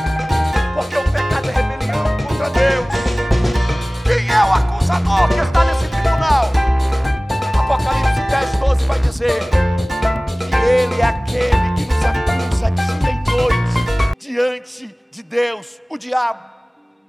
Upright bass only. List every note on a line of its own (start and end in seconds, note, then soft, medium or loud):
0.00 0.23 D#3 loud
0.31 0.52 D#2 medium
0.56 0.98 F2 medium
1.06 1.48 G2 medium
1.56 1.67 G#2 medium
1.81 2.23 G#2 loud
2.31 2.52 F2 medium
2.55 2.77 A#1 medium
2.81 3.04 G1 medium
3.06 3.28 G#1 medium
3.31 3.53 A#1 medium
3.56 3.98 A#1 medium
4.05 4.37 A#2 medium
4.43 4.74 A#1 medium
4.80 5.12 F2 medium
5.18 5.39 A#1 medium
5.55 5.87 C2 medium
5.93 6.24 A1 loud
6.29 6.61 C2 medium
6.67 7.09 C2 medium
7.17 7.48 G2 medium
7.54 7.86 C2 loud
7.92 8.23 A1 loud
8.28 8.60 C2 medium
8.66 9.08 C2 loud
9.15 9.47 E2 medium
9.53 9.85 F2 medium
9.90 10.22 D2 loud
10.27 10.59 F2 medium
10.65 11.07 F2 loud
11.15 11.46 C2 medium
11.52 11.84 F2 loud
11.90 12.21 D2 medium
12.27 12.58 F2 medium
12.64 12.95 F2 loud
13.00 13.23 G1 medium
13.25 13.48 A1 medium
13.50 13.82 A#1 loud
13.88 14.13 G1 medium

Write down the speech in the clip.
porque o pecado é rebelião contra Deus. Quem é o acusador que está nesse tribunal? Apocalipse 10, 12 vai dizer: que Ele é aquele que nos acusa dia e noite diante de Deus, o diabo.